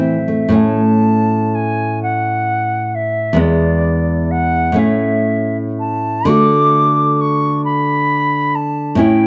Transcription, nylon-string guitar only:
0.00 0.47 A2 soft
0.00 0.17 E3 soft
0.00 0.44 C4 soft
0.28 0.49 A3 soft
0.49 3.32 A2 medium
0.49 3.33 A3 soft
0.49 3.34 C#4 soft
3.33 4.70 E2 medium
3.33 4.71 G#3 soft
3.33 4.72 B3 soft
4.72 6.23 A2 medium
4.72 6.24 A3 soft
4.72 6.25 C#4 soft
6.25 8.94 D3 medium
6.25 8.95 A3 medium
6.25 8.96 F#4 soft
8.95 9.26 A2 medium
8.95 9.26 C#4 medium
8.95 9.26 E4 medium

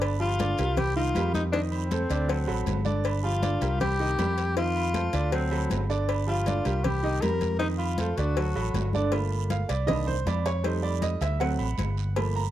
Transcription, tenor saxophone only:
0.20 0.79 F4 loud
0.77 0.96 G4 loud
0.96 1.32 F4 loud
1.34 1.43 D#4 medium
1.52 1.61 D4 loud
1.71 2.82 C4 medium
3.24 3.77 F4 medium
3.81 4.53 G4 loud
4.57 5.29 F4 loud
5.33 5.86 C4 medium
6.29 6.85 F4 medium
6.84 7.23 G4 loud
7.21 7.58 A#4 loud
7.59 7.68 D#4 loud
7.78 8.18 F4 medium
8.16 8.93 F#4 medium

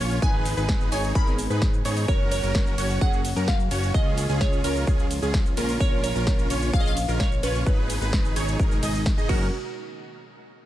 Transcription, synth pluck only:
0.00 0.18 F5 medium
0.22 0.88 G#5 loud
0.92 1.16 G#5 loud
1.15 1.81 B5 loud
2.08 2.30 C#5 loud
2.32 2.97 C#5 loud
3.01 3.49 F#5 loud
3.48 3.91 F5 loud
3.94 4.38 D#5 loud
4.41 4.63 C#5 medium
4.64 5.07 C#5 medium
5.81 5.91 C#5 loud
6.04 6.69 C#5 loud
6.74 6.81 F5 loud
6.80 6.87 D#5 loud
6.87 7.21 F5 loud
7.20 7.44 C#5 loud
7.43 9.02 B4 medium
9.29 9.51 F#4 medium

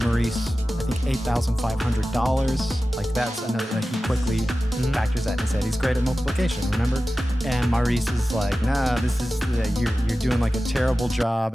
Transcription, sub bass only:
0.24 0.35 A1 loud
0.35 0.46 A1 medium
0.69 0.80 A1 loud
0.80 0.91 A1 medium
1.14 1.24 A1 loud
1.25 1.36 A1 medium
1.58 1.69 A1 loud
1.70 1.81 A1 medium
2.03 2.14 A1 loud
2.14 2.25 A1 medium
2.48 2.59 A1 medium
2.59 2.70 A1 medium
2.93 3.03 A1 loud
3.04 3.15 A1 medium
4.27 4.38 A1 loud
4.38 4.49 A1 medium
4.72 4.83 A1 loud
4.83 4.94 A1 medium
5.17 5.27 A1 loud
5.28 5.39 A1 medium
5.61 5.72 A1 loud
5.73 5.84 A1 medium
6.06 6.17 A1 medium
6.17 6.28 A1 medium
6.51 6.62 A1 loud
6.62 6.73 A1 medium
6.96 7.06 A1 loud
7.07 7.18 A1 medium
7.40 7.51 A1 loud
7.52 7.63 A1 medium
7.85 7.96 A1 medium
7.97 8.07 A1 medium
8.30 8.41 A1 loud
8.41 8.52 A1 medium
8.75 8.86 A1 loud
8.86 8.97 A1 medium
9.20 9.30 A1 loud
9.31 9.42 A1 medium
9.64 9.75 A1 medium
9.76 9.87 A1 medium
10.09 10.20 A1 loud
10.21 10.31 A1 medium
10.54 10.65 A1 loud
10.65 10.76 A1 medium
10.99 11.09 A1 loud
11.10 11.21 A1 medium

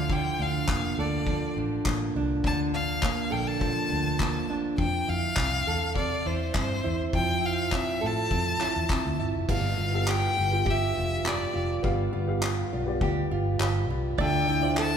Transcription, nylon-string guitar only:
0.00 1.27 F3 medium
0.00 0.39 D4 soft
0.00 0.72 A4 medium
0.10 2.44 D3 medium
0.39 1.57 D4 soft
0.69 1.85 A#3 soft
0.99 3.30 A4 medium
1.27 3.60 F3 medium
1.58 2.15 D4 medium
1.87 3.03 A#3 medium
2.16 2.73 D4 medium
2.45 4.80 D3 medium
2.74 3.89 D4 medium
3.04 4.18 A#3 medium
3.31 5.67 A4 medium
3.60 5.11 F3 medium
3.90 4.49 D4 medium
4.20 4.85 A#3 soft
4.50 4.85 D4 medium
5.08 6.24 E4 soft
5.37 5.95 C4 medium
5.67 8.00 A4 medium
5.96 6.54 C4 medium
6.26 6.83 E4 medium
6.56 7.71 C4 medium
6.84 7.40 E4 medium
7.13 9.52 F3 medium
7.41 8.59 E4 medium
7.72 8.29 C4 medium
8.01 9.54 A4 medium
8.30 8.88 C4 medium
8.60 9.18 E4 medium
8.90 9.54 C4 medium
9.19 9.55 E4 medium
9.49 11.82 G2 medium
9.77 10.36 F4 medium
10.07 10.64 G4 medium
10.37 10.95 F4 medium
10.66 11.24 G4 medium
10.95 11.53 F4 medium
11.25 12.41 G4 medium
11.53 12.12 F4 medium
11.83 14.18 G2 medium
12.13 12.72 F4 medium
12.42 13.01 G4 medium
12.73 13.31 F4 medium
13.02 13.59 G4 medium
13.31 13.90 F4 medium
13.60 14.24 G4 medium
13.90 14.48 F4 medium
14.20 14.97 D3 medium
14.49 14.97 E4 medium
14.78 14.97 A4 medium

